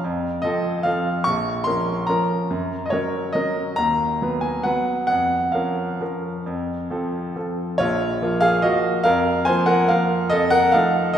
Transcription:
grand piano
0.04 F2
0.42 F3 C4 A4 D#5
0.83 F3 C4 A4 F5
1.24 A#1 C#6
1.64 F3 C#4 A#4 C6
2.07 F3 C#4 A#4 A#5
2.50 F#2
2.86 D#5
2.90 F#3 C#4 A#4 C#5
3.33 F#3 C#4 A#4 D#5
3.76 D#2 A#5
4.22 F#3 B3 B4
4.41 G#5
4.63 F#3 B3 B4 F#5
5.07 F2 F#5
5.52 F3 C#4 A#4 F5
6.01 F3 C#4 A#4
6.46 F2
6.90 F3 C4 A4
7.36 F3 C4 A4
7.78 A#1 F4 C#5
8.22 F3 A#3 F4
8.41 G#4 F5
8.62 F3 A#3 F4 F#4 D#5
9.04 F2 A#4 F5
9.45 F3 A#3 F4 C5 G#5
9.66 A#4 F#5
9.88 F3 A#3 F4 A#4 F5
10.30 F2 A4 D#5
10.50 A#4 F#5
10.72 F3 A3 D#4 A4 F5
11.13 D#5

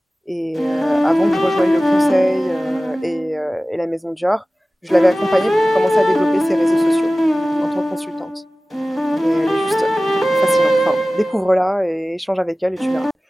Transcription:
horsehead fiddle
0.56 C4
0.82 D4
1.07 E4
1.33 G4
1.58 E4
1.83 D4
2.09 C4
4.90 E4
5.15 G4
5.41 A4
5.91 A4
6.15 D4
6.41 E4
7.17 D4
8.72 C4
8.97 D4
9.21 E4
9.47 G4
9.72 A4
9.97 G4
10.22 C5
12.78 C4
13.04 D4

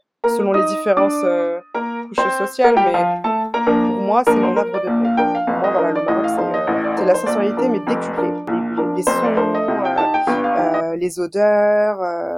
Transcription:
upright piano
0.24 A#3 A#4 A#5
0.54 D#4 D#5 D#6
0.97 D4 D5 D6
1.74 A#3 A#4 A#5
2.18 C4 C5 C6
2.64 A#3 A#4 A#5
2.77 G3 G4 G5
2.94 F3 F4 F5
3.24 A3 A4 A5
3.54 A#3 A#4 A#5
3.67 A#2 F3 D4 A#4
4.27 A#2 F3 D4 A#4
4.43 C5
4.56 A#4
4.74 D5
4.87 A#1 A#2
5.05 F5
5.17 F3 D4 A#4 G5
5.35 F5
5.47 F1 F2
5.64 D#5
5.78 F3 D4 A#4
5.95 D5
6.08 A1 A2 D#5
6.24 F5
6.37 F3 D#4 C5
6.54 D#5
6.67 A1 A2
6.84 D5
6.97 F3 D#4 C5
7.14 C5
7.26 A#1 A#2 D5
7.57 F3 D4 A#4
7.87 F1 F2
8.17 F3 D4 A#4
8.47 A#1 A#2
8.78 F3 D4 A#4
9.07 F1 F2 C5
9.24 D5
9.37 F3 D4 A#4 C5
9.55 D#5
9.68 C2 C3
9.85 G5
9.98 D#3 D#4 G4 A5
10.14 G5
10.27 G1 G2
10.44 F5
10.57 D#3 D#4 G4
10.74 D#5

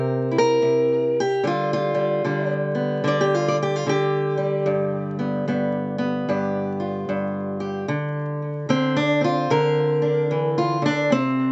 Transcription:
steel-string acoustic guitar
Already playing: C3 C4 A#4
0.31 E4
0.38 A#4
0.62 C3
1.20 G4
1.44 D3 G3 F4
1.73 F4
1.95 G3
2.24 D3 G3
2.75 B3
3.04 D3 D5
3.21 G4
3.35 F4
3.48 D5
3.63 G4
3.76 F4
3.87 D3 G4
4.37 G3
4.66 G2
5.19 B3
5.48 G2 B3
5.98 B3
6.29 G2 G4
6.80 F4
7.09 G2
7.60 G4
7.88 D3
8.69 D3 C4
8.97 D4
9.21 C4 F4
9.50 D3 A#4
10.02 D4
10.31 E3
10.58 F4
10.82 D3 D4
11.12 C3 C4

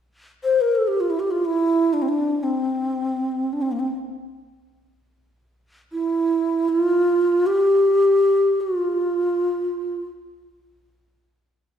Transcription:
ney
0.44 C5
0.61 A#4
0.75 A4
0.88 G4
1.00 F4
1.10 E4
1.19 G4
1.31 F4
1.45 E4
1.93 D4
2.02 C4
2.08 D4
2.43 C4
3.53 D4
3.62 C4
3.72 A#3
3.79 C4
5.92 E4
6.69 E4
6.82 F4
7.46 G4
8.61 F4

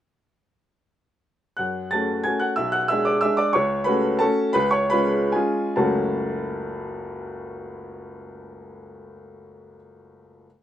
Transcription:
upright piano
1.57 F#2 F#5 F#6
1.91 A3 C#4 F#4 A5 A6
2.24 A3 C#4 F#4 G#5 G#6
2.40 F#5 F#6
2.56 B1 E5 E6
2.72 F#5 F#6
2.88 G#3 D4 G#4 E5 E6
3.05 D5 D6
3.21 G#3 D4 G#4 E5 E6
3.37 D5 D6
3.53 C#2 C#5 C#6
3.84 A3 C#4 F#4 B4 B5
4.19 A3 C#4 F#4 A4 A5
4.53 C#2 B4 B5
4.71 C#5 C#6
4.90 G#3 C#4 F4 B4 B5
5.32 G#3 C#4 F4 G#4 G#5
5.76 F#1 C#2 F#3 A3 C#4 F#4 A5

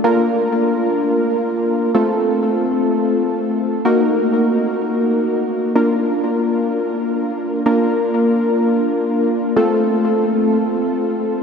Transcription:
synth keys
0.04 A#3 D4 F4 A#4
1.95 A3 C4 F4 A4
3.85 A#3 D#4 F#4 A#4
5.76 A#3 D4 F4 A#4
7.66 A#3 D4 F4 A#4
9.56 A3 C4 F4 A4

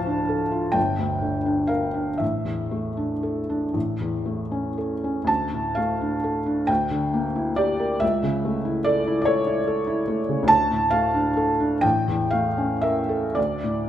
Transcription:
felt piano
Already playing: D2 A2 F3 F5 A5
0.07 D4
0.29 A4
0.51 F4
0.72 G1 G5
0.99 D2
1.22 D3
1.46 D4
1.67 A#4 F5
1.94 D4
2.18 A1 E5
2.45 E2
2.71 A3
2.97 D4
3.23 A4
3.50 D4
3.73 A1
4.00 E2
4.25 A3
4.51 C#4
4.78 A4
5.04 C#4
5.24 D2 A5
5.53 A2
5.75 A3 F5
6.01 D4
6.24 A4
6.46 D4
6.67 D2 G5
6.91 D3
7.13 A#3
7.35 E4
7.56 G4 D5
7.79 A#4
8.00 C#2 E5
8.23 C#3
8.45 A3
8.65 E4
8.84 A4 D5
9.07 E4
9.22 C#5 D5
9.27 A4
9.47 E4
9.67 A4
9.87 E4
10.08 A3
10.29 C#3
10.43 D2
10.48 A5
10.71 A2
10.90 A3 F5
11.14 D4
11.37 A4
11.60 D4
11.81 A1 G5
12.08 E2
12.31 A3 F5
12.58 C#4
12.82 A#4 E5
13.09 A4
13.35 D2 D5
13.64 A2

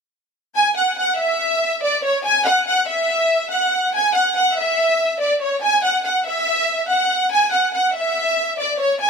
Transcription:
violin section
0.56 G#5
0.77 F#5
0.98 F#5
1.19 E5
1.83 D5
2.04 C#5
2.25 G#5
2.47 F#5
2.67 F#5
2.88 E5
3.51 F#5
3.95 G#5
4.15 F#5
4.36 F#5
4.58 E5
5.20 D5
5.42 C#5
5.63 G#5
5.84 F#5
6.04 F#5
6.26 E5
6.89 F#5
7.32 G#5
7.53 F#5
7.74 F#5
7.95 E5
8.59 D5
8.80 C#5
9.01 G#5

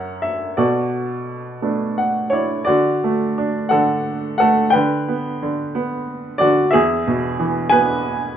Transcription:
upright piano
Already playing: F#2 A#4 C#5 F#5
0.22 E5
0.57 B2 F#4 A4 D5
1.62 A3 B3 D4
1.98 F#5
2.30 E4 C#5 D5
2.65 D3 F#4 D5
3.04 A3
3.38 D4
3.69 D3 A4 F#5
4.38 A3 A4 F#5
4.70 B4 G5
4.75 D3
5.08 B3
5.42 D3
5.75 B3
6.38 D3 F#4 D5
6.71 E2 G#4 E5
7.07 B2
7.40 E3
7.70 B3 B4 G#5

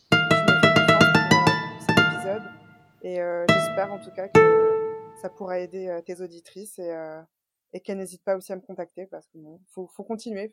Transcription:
koto
0.12 F5
0.31 E5
0.48 F5
0.63 E5
0.76 F5
0.88 E5
1.01 F5
1.15 A5
1.31 B5
1.47 A5
1.89 A5
1.97 F5
3.49 E5
4.35 A4

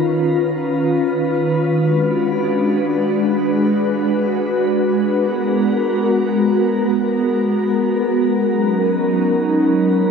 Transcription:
ambient pad
Already playing: D#3 C#4 F4 B4
1.72 G#3 D4 F#4
5.11 B3 A#4
8.49 F#3 C#4 D#4

